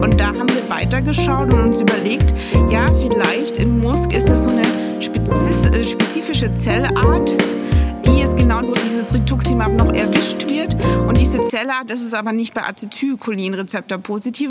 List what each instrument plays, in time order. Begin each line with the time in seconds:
Already playing: fingered electric bass A#1, upright piano G3 A#3 C4 D4 F4, nylon-string guitar C5
0.12 kick
0.35 nylon-string guitar A#4
0.48 snare
0.83 fingered electric bass A#1
1.18 nylon-string guitar F4
1.39 nylon-string guitar G4
1.48 upright piano G3 A#3 C4, kick
1.53 upright piano D4 G4, nylon-string guitar A#4
1.88 snare
2.20 kick
2.52 fingered electric bass D#2, upright piano G3 A#3 C4, nylon-string guitar C5, kick
2.56 upright piano D#4 F4
2.88 kick
3.10 nylon-string guitar A#4
3.24 snare
3.59 fingered electric bass C2
3.94 nylon-string guitar F4
4.14 nylon-string guitar G4
4.24 upright piano G3 A#3 C4, kick
4.28 nylon-string guitar D#4, upright piano D#4 G4
4.48 snare
4.64 snare
5.17 fingered electric bass A1
5.28 fingered electric bass A#1, upright piano G3 A#3 C4, nylon-string guitar C5
5.33 upright piano D4 D#4
5.41 upright piano F4
5.52 snare
5.64 kick
5.86 nylon-string guitar A#4
6.00 snare
6.35 fingered electric bass A#1
6.70 nylon-string guitar F4
6.90 nylon-string guitar G4
7.00 upright piano G3 A#3 C4, kick
7.04 upright piano C#4 F4, nylon-string guitar A#4
7.11 upright piano D4
7.39 snare
7.72 kick
8.03 fingered electric bass D#2, upright piano G3 A#3 C4, kick, closed hi-hat
8.08 upright piano D#4 F4, nylon-string guitar C5
8.39 kick, closed hi-hat, shaker
8.63 nylon-string guitar A#4
8.74 snare, closed hi-hat
9.11 fingered electric bass C2, shaker
9.45 nylon-string guitar F4, closed hi-hat
9.66 nylon-string guitar G4
9.76 upright piano G3 A#3 C4, kick, shaker
9.81 nylon-string guitar D#4, upright piano D#4 F4
10.00 snare
10.13 snare, closed hi-hat
10.48 closed hi-hat, shaker
10.69 fingered electric bass A1
10.79 fingered electric bass A#1, upright piano G3 A#3 C4, closed hi-hat
10.84 upright piano D4 F4, nylon-string guitar C5
11.15 kick, closed hi-hat, shaker
11.39 nylon-string guitar A#4